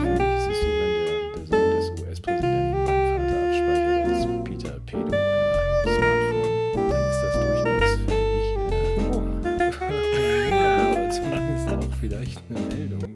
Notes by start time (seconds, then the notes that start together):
Already playing: B1
0.01 F3 G#3 C#4 D4 F4
0.16 G4, closed hi-hat
0.46 F#2 G#4
0.61 D2, open hi-hat
1.06 cross-stick, closed hi-hat
1.36 E2, open hi-hat
1.50 F2 G3 A3 C4 D#4 A4, open hi-hat
1.97 closed hi-hat
2.25 F4, muted upright bass stroke
2.40 C2 F4, open hi-hat
2.73 G4
2.86 G4, cross-stick, closed hi-hat
3.18 F4
3.30 D2, open hi-hat
3.75 closed hi-hat
4.04 F#3 A#3 C4 F4, open hi-hat
4.19 A#1, open hi-hat
4.65 cross-stick, closed hi-hat
4.93 A3 A#3 D4 G4, muted upright bass stroke
5.09 G1 D5, open hi-hat
5.54 F1, closed hi-hat
5.83 A3 A#3 D4 F4 A#4, open hi-hat
5.98 A#1 A#4, open hi-hat
6.32 A4
6.43 cross-stick, closed hi-hat
6.73 A#1 G3 A#3 D4 E4, open hi-hat
6.77 G4
6.87 C2, open hi-hat
6.91 D5
7.33 B1 G#3 B3 D#4 F4, closed hi-hat
7.63 G3 A#3 D4 E4 A#4
7.77 G1 A#4, open hi-hat
8.08 A4, snare, ride
8.56 G4
8.68 F1 A4, open hi-hat
8.83 snare
8.98 G3 A3 C4 D#4, snare
9.13 closed hi-hat
9.42 D#2 F4, open hi-hat
9.57 D2 F4, open hi-hat
9.80 F#4
9.90 G#4
10.03 cross-stick, closed hi-hat
10.33 open hi-hat
10.47 G1, open hi-hat
10.51 G4
10.77 A3 A#3 D4 F4, snare
10.92 F4, closed hi-hat
11.21 A#1 E4, snare, open hi-hat
11.36 C2, open hi-hat
11.66 G3 A#3 D4 G4
11.81 cross-stick, closed hi-hat
12.11 C3, open hi-hat
12.25 F2, ride
12.55 G3 A3 C4 D#4, snare
12.70 G2, hi-hat pedal, ride
13.00 ride